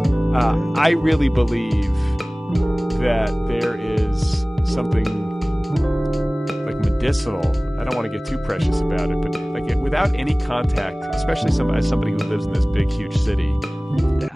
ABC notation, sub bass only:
X:1
M:4/4
L:1/16
Q:"Swing 16ths" 1/4=84
K:Am
V:1 name="Sub bass" clef=bass
A,,,3 z2 B,,, B,,,2 z2 C,,2 z2 F,,, z | F,,,4 z G,,, G,,,2 z3 _A,,, z2 A,,, z | D,,,3 z2 E,,, E,,,2 z2 F,,,2 z2 D,,, z | E,,,4 z ^F,,, F,,,2 z3 G,,, z2 G,,, z |
A,,,3 z2 B,,, B,,,2 z2 C,,2 z2 D,, z |]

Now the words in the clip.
uh, yeah. I really believe that there is something like medicinal. I don't want to get too precious about it, but like it, without any contact, especially some as somebody who lives in this big, huge city, yeah.